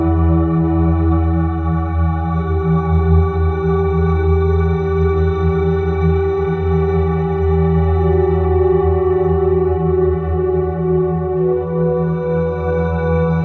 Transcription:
Already playing: synth drone E2 E3, glass harmonica E4
2.25 glass harmonica G4
7.86 glass harmonica F#4
11.10 synth drone E2 E3
11.33 glass harmonica B4

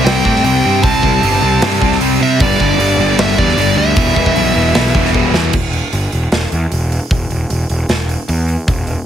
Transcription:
Already playing: distorted electric guitar C3 G3 C4 E4
0.04 picked electric bass C2, overdriven electric guitar C3 G3 C4, lead electric guitar G5, snare, open hi-hat
0.24 picked electric bass A2, overdriven electric guitar C3 G3 C4, kick
0.35 snare
0.44 picked electric bass C2, overdriven electric guitar C3 G3 C4, lead electric guitar G5, open hi-hat
0.63 picked electric bass G2, overdriven electric guitar C3 G3 C4
0.82 picked electric bass C2, distorted electric guitar C3 G3 C4, overdriven electric guitar C3 G3 C4, lead electric guitar A5, kick, open hi-hat
0.86 distorted electric guitar E4
1.02 picked electric bass C2, overdriven electric guitar C3 G3 C4, kick
1.22 picked electric bass G1, overdriven electric guitar C3 G3 C4, open hi-hat
1.42 picked electric bass C2, overdriven electric guitar C3 G3 C4
1.62 picked electric bass G2, overdriven electric guitar C3 G3 C4, snare, open hi-hat
1.80 picked electric bass C2, overdriven electric guitar C3 G3 C4, kick
1.92 snare
2.00 picked electric bass C2, overdriven electric guitar C3 G3 C4, open hi-hat
2.20 picked electric bass C3, overdriven electric guitar C3 G3 C4, lead electric guitar E5
2.40 picked electric bass G1, overdriven electric guitar G2 D3 G3, distorted electric guitar G2 D3 G3 B3 D4, lead electric guitar D5, kick, open hi-hat
2.60 picked electric bass G1, overdriven electric guitar G2 D3 G3, kick
2.77 picked electric bass G1, overdriven electric guitar G2 D3 G3, open hi-hat
2.97 picked electric bass G1, overdriven electric guitar G2 D3 G3
3.18 picked electric bass G1, overdriven electric guitar G2 D3 G3, lead electric guitar E5, snare, open hi-hat
3.37 picked electric bass E2, overdriven electric guitar G2 D3 G3, lead electric guitar D5, kick
3.48 snare
3.57 picked electric bass G1, overdriven electric guitar G2 D3 G3, lead electric guitar D5, open hi-hat
3.76 picked electric bass D2, overdriven electric guitar G2 D3 G3, lead electric guitar E5
3.96 picked electric bass E1, overdriven electric guitar E2 B2 E3, distorted electric guitar E3 G3 B3 E4, kick, open hi-hat
4.16 picked electric bass E1, overdriven electric guitar E2 B2 E3, kick
4.26 kick
4.35 picked electric bass B1, overdriven electric guitar E2 B2 E3, open hi-hat
4.55 picked electric bass E1, overdriven electric guitar E2 B2 E3
4.75 picked electric bass B1, overdriven electric guitar E2 B2 E3, snare, open hi-hat
4.95 picked electric bass E1, overdriven electric guitar E2 B2 E3, kick
5.05 snare
5.14 picked electric bass E1, overdriven electric guitar E2 B2 E3, kick
5.33 picked electric bass E2, overdriven electric guitar E2 B2 E3, snare
5.53 picked electric bass E1, kick, crash
5.73 open hi-hat
5.93 picked electric bass G1, open hi-hat
6.12 picked electric bass E1, open hi-hat
6.31 picked electric bass E1, snare, open hi-hat
6.52 picked electric bass E2, open hi-hat
6.72 picked electric bass E1, open hi-hat
6.92 open hi-hat
7.11 picked electric bass E1, kick, open hi-hat
7.30 picked electric bass E1, open hi-hat
7.50 picked electric bass E1, open hi-hat
7.70 picked electric bass E1, open hi-hat
7.88 picked electric bass E1, snare, open hi-hat
8.09 open hi-hat
8.28 picked electric bass E2, open hi-hat
8.48 open hi-hat
8.68 picked electric bass E1, kick, open hi-hat
8.87 open hi-hat

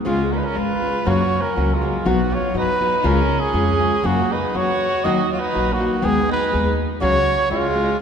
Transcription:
0.05 upright bass C#2, nylon-string guitar C#3 G#3 C#4 F4 G#4, violin G#3, trumpet F4
0.32 violin C#4, trumpet A#4 B4
0.37 violin D#4
0.43 violin C#4, trumpet A#4
0.55 upright bass G#1, nylon-string guitar G#3 C#4 F4 G#4, violin F4, trumpet B4
0.82 nylon-string guitar G#3 C#4 F4 G#4
1.05 nylon-string guitar F#2 C#3 F#3 A#3 C#4 F#4, upright bass F#2, violin F#4, trumpet C#5
1.40 violin C#4, trumpet A#4
1.56 upright bass C#2, nylon-string guitar F#3 A#3 C#4 F#4
1.74 violin G#3, trumpet F4
1.81 nylon-string guitar F#3 A#3 C#4 F#4
2.05 upright bass B1, nylon-string guitar B2 F#3 B3 D#4 F#4, violin B3, trumpet F#4
2.31 violin F4, trumpet C#5
2.54 upright bass G#2, nylon-string guitar F#3 B3 D#4 F#4, violin D#4
2.58 trumpet B4
2.80 nylon-string guitar F#3 B3 D#4 F#4
3.03 upright bass C#2, nylon-string guitar C#3 G#3 C#4 F4 G#4, violin C#4, trumpet A#4
3.37 violin C#4, trumpet G#4
3.53 upright bass F2, nylon-string guitar G#3 C#4 F4 G#4
3.79 nylon-string guitar G#3 C#4 F4 G#4
4.03 nylon-string guitar F#2 C#3 F#3 A#3 C#4 F#4, upright bass F#2, violin A#3, trumpet F#4
4.32 violin D#4, trumpet B4
4.54 upright bass E2, nylon-string guitar F#3 A#3 C#4 F#4, violin F#4, trumpet C#5
5.04 upright bass D#2, nylon-string guitar D#3 F#3 A#3 D#4 F#4, violin F#4, trumpet D#5
5.32 violin F4, trumpet C#5
5.39 violin D#4, trumpet B4
5.53 upright bass A#1, nylon-string guitar F#3 A#3 D#4 F#4
5.72 violin A#3, trumpet F#4
5.78 nylon-string guitar F#3 A#3 D#4 F#4
6.02 upright bass D#2, nylon-string guitar D#3 G#3 B3 D#4 G#4, violin B3, trumpet G#4
6.28 violin D#4, trumpet B4
6.52 upright bass D#2, nylon-string guitar G#3 B3 D#4 G#4
7.01 upright bass C#2, nylon-string guitar C#3 F#3 C#4 F#4 G#4, violin F#4, trumpet C#5
7.49 upright bass C#2, nylon-string guitar G#3 C#4 F4 G#4, violin G#3, trumpet F4
7.75 nylon-string guitar G#3 C#4 F4 G#4

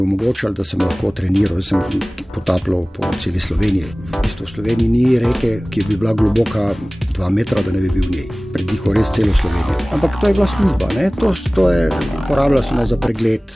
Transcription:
0.35 ambient pad B2 F#3 D4 A4, closed hi-hat
0.80 clav D4 F#4 A4 B4, closed hi-hat
0.90 snare, closed hi-hat
1.36 closed hi-hat
1.46 closed hi-hat
1.73 clav D4 F#4 A4 B4
1.91 closed hi-hat
2.01 snare, closed hi-hat
2.47 closed hi-hat
2.57 ambient pad E2 E3 G4, closed hi-hat
3.02 clav D4 E4 G4 B4, snare, closed hi-hat
3.12 snare, closed hi-hat
3.63 closed hi-hat
3.68 closed hi-hat
4.13 clav D4 E4 G4 B4, closed hi-hat
4.24 snare, closed hi-hat
4.69 closed hi-hat
4.79 ambient pad A2 C4, kick, closed hi-hat
5.24 clav C4 E4 G4 A4, kick, closed hi-hat
5.32 snare, closed hi-hat
5.35 closed hi-hat
5.41 closed hi-hat
5.80 closed hi-hat
5.90 closed hi-hat
6.18 clav C4 E4 G4 A4, kick
6.36 closed hi-hat
6.46 snare, closed hi-hat
6.91 closed hi-hat
7.01 ambient pad D2 C3 E4 F#4, kick, closed hi-hat
7.47 snare, closed hi-hat
7.57 snare, closed hi-hat
8.02 closed hi-hat
8.13 closed hi-hat
8.58 closed hi-hat
8.68 snare, closed hi-hat
8.86 kick, high tom
8.96 clav D4 E4 F#4 C5, kick, mid tom
9.14 closed hi-hat, mid tom
9.20 wobble bass B1, ambient pad A3 D4, kick, closed hi-hat
9.24 ambient pad B3, closed hi-hat, crash
9.30 closed hi-hat
9.33 closed hi-hat
9.69 clav D4 F#4 A4 B4, kick
9.79 wobble bass B1, snare, closed hi-hat
10.25 closed hi-hat
10.35 closed hi-hat
10.62 analog synth bass B1, clav D4 F#4 A4 B4, kick
10.80 closed hi-hat
10.90 snare, closed hi-hat
11.18 wobble bass B1
11.36 closed hi-hat
11.45 ambient pad E3 B3 G4, kick, closed hi-hat
11.63 analog synth bass G1
11.91 wobble bass D2, clav D4 E4 G4 B4, snare, closed hi-hat
12.01 wobble bass E1, snare, closed hi-hat
12.57 closed hi-hat
12.85 analog synth bass E1
13.02 clav D4 E4 G4 B4, closed hi-hat

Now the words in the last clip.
omogočali, da sem lahko treniral. Jaz sem potapljal po celi Sloveniji. V bistvu v Sloveniji ni reke, ki bi bila globoka dva metra, da ne bi bil v njej. Predihal res celo Slovenijo. Ampak to je bila služba, to, to je uporabljala so nas za pregled,